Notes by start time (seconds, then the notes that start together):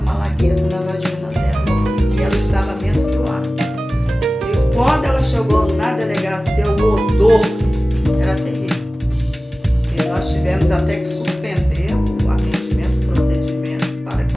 Already playing: C3 G3 A#3 D#4 G4 D5
0.07 D2, open hi-hat
0.25 closed hi-hat
0.38 D#2 D#3 A#3 F4 F#4, kick, closed hi-hat
0.44 C5
0.50 C#5
0.57 closed hi-hat
0.70 closed hi-hat
0.89 closed hi-hat
1.02 snare, closed hi-hat
1.34 C#2 F5, kick, closed hi-hat
1.53 D#5, closed hi-hat
1.65 G#1 G#3 D#4 F#4 C#5, closed hi-hat
1.70 A#4 B4
1.85 B4, closed hi-hat
1.98 B1 A#4, kick, closed hi-hat
2.17 G#4, snare, closed hi-hat
2.31 G#1, snare, closed hi-hat
2.48 kick, closed hi-hat
2.62 open hi-hat
2.80 F#1, closed hi-hat
2.92 C2 C3 C4 D#4, kick, closed hi-hat
2.97 A#4 C#5
3.04 D5
3.12 closed hi-hat
3.27 closed hi-hat
3.44 closed hi-hat
3.58 F5, snare, closed hi-hat
3.77 D#5
3.89 A#1 D5, closed hi-hat
4.09 C5, closed hi-hat
4.22 A#4, closed hi-hat
4.41 G4, muted fingered electric bass stroke, closed hi-hat
4.53 A#1 C3 C4 D#4 A#4 C5, kick, closed hi-hat
4.73 snare, closed hi-hat
4.86 snare, closed hi-hat
5.04 kick, closed hi-hat
5.19 C2, open hi-hat
5.36 C3, closed hi-hat
5.49 D#2 D#3 D#4 F4 F#4, kick, closed hi-hat
5.54 C#5
5.69 closed hi-hat
5.83 closed hi-hat
6.00 closed hi-hat
6.14 snare, closed hi-hat
6.33 closed hi-hat
6.46 C#2 F5, kick, closed hi-hat
6.65 D#5, closed hi-hat
6.76 G#1 G#3 D#4 F#4 C#5, closed hi-hat
6.81 A#4 B4
6.98 B4
7.09 A#1 A#4, kick, closed hi-hat
7.28 G#4, snare, closed hi-hat
7.41 snare, closed hi-hat
7.59 B1, kick, closed hi-hat
7.73 B1, open hi-hat
7.91 snare, closed hi-hat
8.04 C2 C3 C4 D#4, kick, closed hi-hat
8.08 A#4 D5
8.24 closed hi-hat
8.37 closed hi-hat
8.55 closed hi-hat
8.68 snare, closed hi-hat
9.00 A#1, closed hi-hat
9.20 closed hi-hat
9.33 closed hi-hat
9.52 muted fingered electric bass stroke, closed hi-hat
9.64 A#1, kick, closed hi-hat
9.84 snare, closed hi-hat
9.96 C3 C4 D#4 A#4 D#5, snare, closed hi-hat
10.06 F5
10.16 C2, kick, closed hi-hat
10.29 D2, open hi-hat
10.48 closed hi-hat
10.59 D#2 D#3 D#4 F4, kick, closed hi-hat
10.63 F#4 C5
10.71 C#5
10.79 closed hi-hat
10.93 closed hi-hat
11.11 closed hi-hat
11.25 snare, closed hi-hat
11.56 C#2, kick, closed hi-hat
11.75 closed hi-hat
11.88 G#1 G#3 D#4 F#4 A#4, closed hi-hat
11.93 B4
12.06 closed hi-hat
12.11 muted fingered electric bass stroke
12.19 A#1, kick, closed hi-hat
12.38 snare, closed hi-hat
12.52 snare, closed hi-hat
12.70 B1, kick, closed hi-hat
12.83 B1, open hi-hat
13.02 closed hi-hat
13.14 C2 C3 C4 D#4, kick, closed hi-hat
13.18 A#4 D5
13.34 closed hi-hat
13.48 closed hi-hat
13.66 closed hi-hat
13.79 snare, closed hi-hat
14.11 A#1, closed hi-hat
14.29 closed hi-hat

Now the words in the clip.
malagueta na vagina dela e ela estava menstruada. E quando ela chegou na delegacia, o odor era terrível. E nós tivemos até que suspender o atendimento, o procedimento, para que